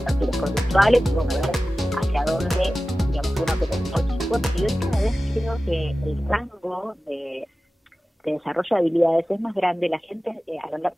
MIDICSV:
0, 0, Header, 1, 8, 480
1, 0, Start_track
1, 0, Key_signature, 4, "minor"
1, 0, Tempo, 483871
1, 1053, Time_signature, 4, 2, 24, 8
1, 10720, End_track
2, 0, Start_track
2, 0, Title_t, "Kalimba"
2, 0, Program_c, 0, 108
2, 1052, Note_on_c, 0, 71, 110
2, 1275, Note_off_c, 0, 71, 0
2, 1294, Note_on_c, 0, 71, 102
2, 1539, Note_on_c, 0, 73, 113
2, 1540, Note_off_c, 0, 71, 0
2, 1766, Note_off_c, 0, 73, 0
2, 1778, Note_on_c, 0, 73, 105
2, 4376, Note_off_c, 0, 73, 0
2, 10720, End_track
3, 0, Start_track
3, 0, Title_t, "Synth stab"
3, 0, Program_c, 1, 62
3, 91, Note_on_c, 1, 59, 99
3, 91, Note_on_c, 1, 64, 84
3, 91, Note_on_c, 1, 73, 109
3, 306, Note_off_c, 1, 59, 0
3, 306, Note_off_c, 1, 64, 0
3, 306, Note_off_c, 1, 73, 0
3, 329, Note_on_c, 1, 59, 89
3, 329, Note_on_c, 1, 64, 81
3, 330, Note_on_c, 1, 73, 103
3, 471, Note_off_c, 1, 59, 0
3, 471, Note_off_c, 1, 64, 0
3, 472, Note_off_c, 1, 73, 0
3, 699, Note_on_c, 1, 73, 99
3, 700, Note_on_c, 1, 59, 94
3, 700, Note_on_c, 1, 64, 88
3, 908, Note_off_c, 1, 59, 0
3, 908, Note_off_c, 1, 64, 0
3, 908, Note_off_c, 1, 73, 0
3, 1049, Note_on_c, 1, 57, 78
3, 1049, Note_on_c, 1, 66, 68
3, 1050, Note_on_c, 1, 73, 83
3, 1191, Note_off_c, 1, 57, 0
3, 1191, Note_off_c, 1, 66, 0
3, 1192, Note_off_c, 1, 73, 0
3, 1420, Note_on_c, 1, 57, 82
3, 1420, Note_on_c, 1, 66, 74
3, 1420, Note_on_c, 1, 73, 89
3, 1543, Note_off_c, 1, 57, 0
3, 1543, Note_off_c, 1, 66, 0
3, 1543, Note_off_c, 1, 73, 0
3, 1772, Note_on_c, 1, 73, 103
3, 1773, Note_on_c, 1, 66, 81
3, 1774, Note_on_c, 1, 57, 97
3, 1986, Note_off_c, 1, 73, 0
3, 1987, Note_off_c, 1, 57, 0
3, 1987, Note_off_c, 1, 66, 0
3, 2011, Note_on_c, 1, 66, 87
3, 2011, Note_on_c, 1, 73, 103
3, 2012, Note_on_c, 1, 57, 94
3, 2225, Note_off_c, 1, 66, 0
3, 2225, Note_off_c, 1, 73, 0
3, 2226, Note_off_c, 1, 57, 0
3, 2252, Note_on_c, 1, 66, 79
3, 2252, Note_on_c, 1, 73, 104
3, 2253, Note_on_c, 1, 57, 92
3, 2393, Note_off_c, 1, 57, 0
3, 2393, Note_off_c, 1, 66, 0
3, 2393, Note_off_c, 1, 73, 0
3, 2622, Note_on_c, 1, 57, 92
3, 2622, Note_on_c, 1, 73, 101
3, 2623, Note_on_c, 1, 66, 86
3, 2830, Note_off_c, 1, 57, 0
3, 2830, Note_off_c, 1, 66, 0
3, 2830, Note_off_c, 1, 73, 0
3, 2971, Note_on_c, 1, 66, 67
3, 2971, Note_on_c, 1, 73, 83
3, 2973, Note_on_c, 1, 57, 76
3, 3112, Note_off_c, 1, 66, 0
3, 3112, Note_off_c, 1, 73, 0
3, 3113, Note_off_c, 1, 57, 0
3, 3341, Note_on_c, 1, 66, 75
3, 3342, Note_on_c, 1, 57, 77
3, 3342, Note_on_c, 1, 73, 88
3, 3464, Note_off_c, 1, 57, 0
3, 3464, Note_off_c, 1, 66, 0
3, 3464, Note_off_c, 1, 73, 0
3, 3691, Note_on_c, 1, 73, 99
3, 3692, Note_on_c, 1, 57, 97
3, 3692, Note_on_c, 1, 66, 83
3, 3905, Note_off_c, 1, 73, 0
3, 3906, Note_off_c, 1, 57, 0
3, 3906, Note_off_c, 1, 66, 0
3, 3931, Note_on_c, 1, 57, 92
3, 3931, Note_on_c, 1, 66, 86
3, 3931, Note_on_c, 1, 73, 98
3, 4145, Note_off_c, 1, 57, 0
3, 4146, Note_off_c, 1, 66, 0
3, 4146, Note_off_c, 1, 73, 0
3, 4544, Note_on_c, 1, 57, 94
3, 4544, Note_on_c, 1, 66, 91
3, 4544, Note_on_c, 1, 73, 103
3, 4867, Note_off_c, 1, 57, 0
3, 4867, Note_off_c, 1, 66, 0
3, 4867, Note_off_c, 1, 73, 0
3, 4893, Note_on_c, 1, 59, 84
3, 4893, Note_on_c, 1, 64, 79
3, 4894, Note_on_c, 1, 73, 94
3, 8877, Note_off_c, 1, 59, 0
3, 8877, Note_off_c, 1, 64, 0
3, 8878, Note_off_c, 1, 73, 0
3, 10720, End_track
4, 0, Start_track
4, 0, Title_t, "Synth pluck"
4, 0, Program_c, 2, 84
4, 85, Note_on_c, 2, 61, 108
4, 206, Note_off_c, 2, 61, 0
4, 218, Note_on_c, 2, 59, 77
4, 280, Note_off_c, 2, 59, 0
4, 327, Note_on_c, 2, 64, 101
4, 447, Note_off_c, 2, 64, 0
4, 938, Note_on_c, 2, 64, 78
4, 1039, Note_off_c, 2, 64, 0
4, 1048, Note_on_c, 2, 61, 101
4, 1174, Note_off_c, 2, 61, 0
4, 1528, Note_on_c, 2, 66, 110
4, 1648, Note_off_c, 2, 66, 0
4, 1659, Note_on_c, 2, 64, 75
4, 1760, Note_off_c, 2, 64, 0
4, 1769, Note_on_c, 2, 61, 75
4, 1895, Note_off_c, 2, 61, 0
4, 1903, Note_on_c, 2, 68, 110
4, 2007, Note_off_c, 2, 68, 0
4, 2491, Note_on_c, 2, 66, 105
4, 2609, Note_off_c, 2, 66, 0
4, 2730, Note_on_c, 2, 61, 73
4, 2855, Note_off_c, 2, 61, 0
4, 2860, Note_on_c, 2, 59, 82
4, 2921, Note_off_c, 2, 59, 0
4, 2973, Note_on_c, 2, 61, 101
4, 3090, Note_off_c, 2, 61, 0
4, 3210, Note_on_c, 2, 68, 77
4, 3328, Note_off_c, 2, 68, 0
4, 3452, Note_on_c, 2, 66, 110
4, 3570, Note_off_c, 2, 66, 0
4, 3930, Note_on_c, 2, 61, 105
4, 4049, Note_off_c, 2, 61, 0
4, 4061, Note_on_c, 2, 59, 81
4, 4121, Note_off_c, 2, 59, 0
4, 4170, Note_on_c, 2, 64, 100
4, 4289, Note_off_c, 2, 64, 0
4, 4780, Note_on_c, 2, 64, 81
4, 4880, Note_off_c, 2, 64, 0
4, 4893, Note_on_c, 2, 61, 94
4, 5116, Note_off_c, 2, 61, 0
4, 10720, End_track
5, 0, Start_track
5, 0, Title_t, "Detuned saw bass"
5, 0, Program_c, 3, 39
5, 331, Note_on_c, 3, 35, 80
5, 697, Note_off_c, 3, 35, 0
5, 703, Note_on_c, 3, 35, 102
5, 815, Note_on_c, 3, 32, 100
5, 830, Note_off_c, 3, 35, 0
5, 921, Note_off_c, 3, 32, 0
5, 943, Note_on_c, 3, 32, 90
5, 1033, Note_off_c, 3, 32, 0
5, 1049, Note_on_c, 3, 42, 101
5, 1252, Note_off_c, 3, 42, 0
5, 1292, Note_on_c, 3, 37, 111
5, 1399, Note_off_c, 3, 37, 0
5, 1529, Note_on_c, 3, 30, 101
5, 1638, Note_off_c, 3, 30, 0
5, 1772, Note_on_c, 3, 42, 96
5, 1880, Note_off_c, 3, 42, 0
5, 2382, Note_on_c, 3, 42, 82
5, 2472, Note_off_c, 3, 42, 0
5, 2866, Note_on_c, 3, 42, 83
5, 2955, Note_off_c, 3, 42, 0
5, 3211, Note_on_c, 3, 37, 110
5, 3319, Note_off_c, 3, 37, 0
5, 3450, Note_on_c, 3, 30, 105
5, 3559, Note_off_c, 3, 30, 0
5, 3693, Note_on_c, 3, 42, 94
5, 3800, Note_off_c, 3, 42, 0
5, 4305, Note_on_c, 3, 37, 103
5, 4394, Note_off_c, 3, 37, 0
5, 4652, Note_on_c, 3, 42, 94
5, 4853, Note_off_c, 3, 42, 0
5, 4892, Note_on_c, 3, 37, 95
5, 6293, Note_off_c, 3, 37, 0
5, 10720, End_track
6, 0, Start_track
6, 0, Title_t, "Djembe"
6, 222, Note_on_c, 9, 63, 60
6, 322, Note_off_c, 9, 63, 0
6, 339, Note_on_c, 9, 62, 73
6, 438, Note_off_c, 9, 62, 0
6, 576, Note_on_c, 9, 63, 99
6, 675, Note_off_c, 9, 63, 0
6, 817, Note_on_c, 9, 63, 65
6, 916, Note_off_c, 9, 63, 0
6, 1181, Note_on_c, 9, 63, 83
6, 1281, Note_off_c, 9, 63, 0
6, 1423, Note_on_c, 9, 62, 104
6, 1428, Note_on_c, 9, 63, 67
6, 1522, Note_off_c, 9, 62, 0
6, 1527, Note_off_c, 9, 63, 0
6, 1766, Note_on_c, 9, 63, 87
6, 1771, Note_on_c, 9, 62, 80
6, 1865, Note_off_c, 9, 63, 0
6, 1870, Note_off_c, 9, 62, 0
6, 2004, Note_on_c, 9, 63, 58
6, 2103, Note_off_c, 9, 63, 0
6, 2383, Note_on_c, 9, 63, 85
6, 2483, Note_off_c, 9, 63, 0
6, 2613, Note_on_c, 9, 63, 60
6, 2712, Note_off_c, 9, 63, 0
6, 2969, Note_on_c, 9, 63, 96
6, 3069, Note_off_c, 9, 63, 0
6, 3207, Note_on_c, 9, 63, 62
6, 3306, Note_off_c, 9, 63, 0
6, 3338, Note_on_c, 9, 62, 117
6, 3437, Note_off_c, 9, 62, 0
6, 3571, Note_on_c, 9, 63, 84
6, 3670, Note_off_c, 9, 63, 0
6, 3692, Note_on_c, 9, 62, 80
6, 3791, Note_off_c, 9, 62, 0
6, 3819, Note_on_c, 9, 63, 71
6, 3918, Note_off_c, 9, 63, 0
6, 4167, Note_on_c, 9, 63, 100
6, 4173, Note_on_c, 9, 62, 84
6, 4266, Note_off_c, 9, 63, 0
6, 4273, Note_off_c, 9, 62, 0
6, 4409, Note_on_c, 9, 63, 61
6, 4508, Note_off_c, 9, 63, 0
6, 4780, Note_on_c, 9, 63, 90
6, 4879, Note_off_c, 9, 63, 0
6, 10720, End_track
7, 0, Start_track
7, 0, Title_t, "Shekere"
7, 81, Note_on_c, 9, 82, 57
7, 180, Note_off_c, 9, 82, 0
7, 222, Note_on_c, 9, 82, 37
7, 321, Note_off_c, 9, 82, 0
7, 326, Note_on_c, 9, 82, 91
7, 425, Note_off_c, 9, 82, 0
7, 460, Note_on_c, 9, 82, 33
7, 559, Note_off_c, 9, 82, 0
7, 563, Note_on_c, 9, 82, 50
7, 663, Note_off_c, 9, 82, 0
7, 701, Note_on_c, 9, 82, 35
7, 800, Note_off_c, 9, 82, 0
7, 813, Note_on_c, 9, 82, 89
7, 913, Note_off_c, 9, 82, 0
7, 943, Note_on_c, 9, 82, 39
7, 1042, Note_off_c, 9, 82, 0
7, 1049, Note_on_c, 9, 82, 49
7, 1148, Note_off_c, 9, 82, 0
7, 1184, Note_on_c, 9, 82, 34
7, 1284, Note_off_c, 9, 82, 0
7, 1296, Note_on_c, 9, 82, 84
7, 1396, Note_off_c, 9, 82, 0
7, 1428, Note_on_c, 9, 82, 37
7, 1527, Note_off_c, 9, 82, 0
7, 1533, Note_on_c, 9, 82, 56
7, 1632, Note_off_c, 9, 82, 0
7, 1776, Note_on_c, 9, 82, 96
7, 1875, Note_off_c, 9, 82, 0
7, 1906, Note_on_c, 9, 82, 37
7, 2006, Note_off_c, 9, 82, 0
7, 2013, Note_on_c, 9, 82, 50
7, 2112, Note_off_c, 9, 82, 0
7, 2145, Note_on_c, 9, 82, 39
7, 2244, Note_off_c, 9, 82, 0
7, 2254, Note_on_c, 9, 82, 81
7, 2353, Note_off_c, 9, 82, 0
7, 2389, Note_on_c, 9, 82, 33
7, 2488, Note_off_c, 9, 82, 0
7, 2497, Note_on_c, 9, 82, 47
7, 2596, Note_off_c, 9, 82, 0
7, 2625, Note_on_c, 9, 82, 36
7, 2724, Note_off_c, 9, 82, 0
7, 2737, Note_on_c, 9, 82, 103
7, 2837, Note_off_c, 9, 82, 0
7, 2864, Note_on_c, 9, 82, 36
7, 2963, Note_off_c, 9, 82, 0
7, 2971, Note_on_c, 9, 82, 47
7, 3071, Note_off_c, 9, 82, 0
7, 3101, Note_on_c, 9, 82, 38
7, 3201, Note_off_c, 9, 82, 0
7, 3208, Note_on_c, 9, 82, 80
7, 3308, Note_off_c, 9, 82, 0
7, 3346, Note_on_c, 9, 82, 41
7, 3446, Note_off_c, 9, 82, 0
7, 3456, Note_on_c, 9, 82, 58
7, 3555, Note_off_c, 9, 82, 0
7, 3587, Note_on_c, 9, 82, 41
7, 3686, Note_off_c, 9, 82, 0
7, 3698, Note_on_c, 9, 82, 99
7, 3798, Note_off_c, 9, 82, 0
7, 3823, Note_on_c, 9, 82, 35
7, 3922, Note_off_c, 9, 82, 0
7, 3940, Note_on_c, 9, 82, 48
7, 4040, Note_off_c, 9, 82, 0
7, 4054, Note_on_c, 9, 82, 33
7, 4153, Note_off_c, 9, 82, 0
7, 4178, Note_on_c, 9, 82, 88
7, 4278, Note_off_c, 9, 82, 0
7, 4303, Note_on_c, 9, 82, 33
7, 4402, Note_off_c, 9, 82, 0
7, 4409, Note_on_c, 9, 82, 51
7, 4508, Note_off_c, 9, 82, 0
7, 4545, Note_on_c, 9, 82, 39
7, 4644, Note_off_c, 9, 82, 0
7, 4652, Note_on_c, 9, 82, 95
7, 4751, Note_off_c, 9, 82, 0
7, 4786, Note_on_c, 9, 82, 37
7, 4885, Note_off_c, 9, 82, 0
7, 10720, End_track
8, 0, Start_track
8, 0, Title_t, "Drums"
8, 88, Note_on_c, 9, 36, 109
8, 89, Note_on_c, 9, 42, 59
8, 91, Note_on_c, 9, 64, 94
8, 94, Note_on_c, 9, 63, 65
8, 187, Note_off_c, 9, 36, 0
8, 189, Note_off_c, 9, 42, 0
8, 190, Note_off_c, 9, 64, 0
8, 194, Note_off_c, 9, 63, 0
8, 331, Note_on_c, 9, 46, 88
8, 331, Note_on_c, 9, 63, 66
8, 430, Note_off_c, 9, 46, 0
8, 430, Note_off_c, 9, 63, 0
8, 460, Note_on_c, 9, 42, 43
8, 460, Note_on_c, 9, 63, 106
8, 560, Note_off_c, 9, 42, 0
8, 560, Note_off_c, 9, 63, 0
8, 568, Note_on_c, 9, 36, 117
8, 572, Note_on_c, 9, 37, 102
8, 572, Note_on_c, 9, 39, 104
8, 572, Note_on_c, 9, 42, 54
8, 580, Note_on_c, 9, 63, 83
8, 667, Note_off_c, 9, 36, 0
8, 671, Note_off_c, 9, 37, 0
8, 671, Note_off_c, 9, 39, 0
8, 671, Note_off_c, 9, 42, 0
8, 679, Note_off_c, 9, 63, 0
8, 701, Note_on_c, 9, 42, 56
8, 701, Note_on_c, 9, 47, 107
8, 800, Note_off_c, 9, 42, 0
8, 800, Note_off_c, 9, 47, 0
8, 807, Note_on_c, 9, 64, 73
8, 812, Note_on_c, 9, 46, 87
8, 907, Note_off_c, 9, 64, 0
8, 912, Note_off_c, 9, 46, 0
8, 942, Note_on_c, 9, 42, 44
8, 1041, Note_off_c, 9, 42, 0
8, 1048, Note_on_c, 9, 36, 114
8, 1051, Note_on_c, 9, 42, 64
8, 1051, Note_on_c, 9, 64, 95
8, 1147, Note_off_c, 9, 36, 0
8, 1150, Note_off_c, 9, 42, 0
8, 1151, Note_off_c, 9, 64, 0
8, 1292, Note_on_c, 9, 46, 92
8, 1392, Note_off_c, 9, 46, 0
8, 1420, Note_on_c, 9, 64, 108
8, 1421, Note_on_c, 9, 42, 50
8, 1519, Note_off_c, 9, 64, 0
8, 1521, Note_off_c, 9, 42, 0
8, 1529, Note_on_c, 9, 36, 122
8, 1533, Note_on_c, 9, 37, 106
8, 1533, Note_on_c, 9, 39, 110
8, 1533, Note_on_c, 9, 42, 59
8, 1628, Note_off_c, 9, 36, 0
8, 1633, Note_off_c, 9, 37, 0
8, 1633, Note_off_c, 9, 39, 0
8, 1633, Note_off_c, 9, 42, 0
8, 1770, Note_on_c, 9, 46, 92
8, 1870, Note_off_c, 9, 46, 0
8, 1903, Note_on_c, 9, 42, 46
8, 1907, Note_on_c, 9, 63, 83
8, 2002, Note_off_c, 9, 42, 0
8, 2006, Note_off_c, 9, 63, 0
8, 2009, Note_on_c, 9, 36, 116
8, 2010, Note_on_c, 9, 42, 57
8, 2108, Note_off_c, 9, 36, 0
8, 2109, Note_off_c, 9, 42, 0
8, 2252, Note_on_c, 9, 63, 61
8, 2253, Note_on_c, 9, 46, 94
8, 2253, Note_on_c, 9, 47, 87
8, 2351, Note_off_c, 9, 63, 0
8, 2353, Note_off_c, 9, 46, 0
8, 2353, Note_off_c, 9, 47, 0
8, 2382, Note_on_c, 9, 63, 114
8, 2383, Note_on_c, 9, 42, 48
8, 2481, Note_off_c, 9, 63, 0
8, 2483, Note_off_c, 9, 42, 0
8, 2490, Note_on_c, 9, 36, 108
8, 2492, Note_on_c, 9, 37, 94
8, 2492, Note_on_c, 9, 39, 107
8, 2492, Note_on_c, 9, 42, 59
8, 2589, Note_off_c, 9, 36, 0
8, 2591, Note_off_c, 9, 37, 0
8, 2591, Note_off_c, 9, 39, 0
8, 2591, Note_off_c, 9, 42, 0
8, 2623, Note_on_c, 9, 42, 58
8, 2722, Note_off_c, 9, 42, 0
8, 2728, Note_on_c, 9, 63, 105
8, 2732, Note_on_c, 9, 46, 91
8, 2827, Note_off_c, 9, 63, 0
8, 2832, Note_off_c, 9, 46, 0
8, 2866, Note_on_c, 9, 42, 48
8, 2965, Note_off_c, 9, 42, 0
8, 2970, Note_on_c, 9, 36, 117
8, 2970, Note_on_c, 9, 64, 112
8, 2972, Note_on_c, 9, 42, 58
8, 2972, Note_on_c, 9, 47, 99
8, 3069, Note_off_c, 9, 64, 0
8, 3070, Note_off_c, 9, 36, 0
8, 3071, Note_off_c, 9, 42, 0
8, 3071, Note_off_c, 9, 47, 0
8, 3212, Note_on_c, 9, 46, 94
8, 3312, Note_off_c, 9, 46, 0
8, 3341, Note_on_c, 9, 64, 107
8, 3343, Note_on_c, 9, 42, 48
8, 3440, Note_off_c, 9, 64, 0
8, 3443, Note_off_c, 9, 42, 0
8, 3451, Note_on_c, 9, 36, 123
8, 3454, Note_on_c, 9, 37, 110
8, 3454, Note_on_c, 9, 39, 114
8, 3454, Note_on_c, 9, 42, 60
8, 3550, Note_off_c, 9, 36, 0
8, 3554, Note_off_c, 9, 37, 0
8, 3554, Note_off_c, 9, 39, 0
8, 3554, Note_off_c, 9, 42, 0
8, 3694, Note_on_c, 9, 46, 96
8, 3793, Note_off_c, 9, 46, 0
8, 3822, Note_on_c, 9, 46, 53
8, 3829, Note_on_c, 9, 63, 84
8, 3922, Note_off_c, 9, 46, 0
8, 3928, Note_off_c, 9, 63, 0
8, 3932, Note_on_c, 9, 36, 116
8, 3933, Note_on_c, 9, 42, 63
8, 3935, Note_on_c, 9, 64, 108
8, 3936, Note_on_c, 9, 63, 71
8, 4031, Note_off_c, 9, 36, 0
8, 4032, Note_off_c, 9, 42, 0
8, 4035, Note_off_c, 9, 63, 0
8, 4035, Note_off_c, 9, 64, 0
8, 4171, Note_on_c, 9, 46, 96
8, 4172, Note_on_c, 9, 63, 59
8, 4270, Note_off_c, 9, 46, 0
8, 4271, Note_off_c, 9, 63, 0
8, 4302, Note_on_c, 9, 42, 49
8, 4319, Note_on_c, 9, 63, 104
8, 4401, Note_off_c, 9, 42, 0
8, 4410, Note_on_c, 9, 37, 102
8, 4410, Note_on_c, 9, 39, 105
8, 4410, Note_on_c, 9, 42, 59
8, 4411, Note_on_c, 9, 36, 109
8, 4418, Note_off_c, 9, 63, 0
8, 4418, Note_on_c, 9, 63, 93
8, 4509, Note_off_c, 9, 37, 0
8, 4509, Note_off_c, 9, 39, 0
8, 4509, Note_off_c, 9, 42, 0
8, 4510, Note_off_c, 9, 36, 0
8, 4517, Note_off_c, 9, 63, 0
8, 4539, Note_on_c, 9, 42, 59
8, 4539, Note_on_c, 9, 47, 95
8, 4639, Note_off_c, 9, 42, 0
8, 4639, Note_off_c, 9, 47, 0
8, 4649, Note_on_c, 9, 46, 93
8, 4649, Note_on_c, 9, 64, 86
8, 4748, Note_off_c, 9, 46, 0
8, 4748, Note_off_c, 9, 64, 0
8, 4780, Note_on_c, 9, 37, 65
8, 4780, Note_on_c, 9, 42, 48
8, 4879, Note_off_c, 9, 37, 0
8, 4879, Note_off_c, 9, 42, 0
8, 4890, Note_on_c, 9, 49, 91
8, 4891, Note_on_c, 9, 36, 120
8, 4989, Note_off_c, 9, 49, 0
8, 4990, Note_off_c, 9, 36, 0
8, 10720, End_track
0, 0, End_of_file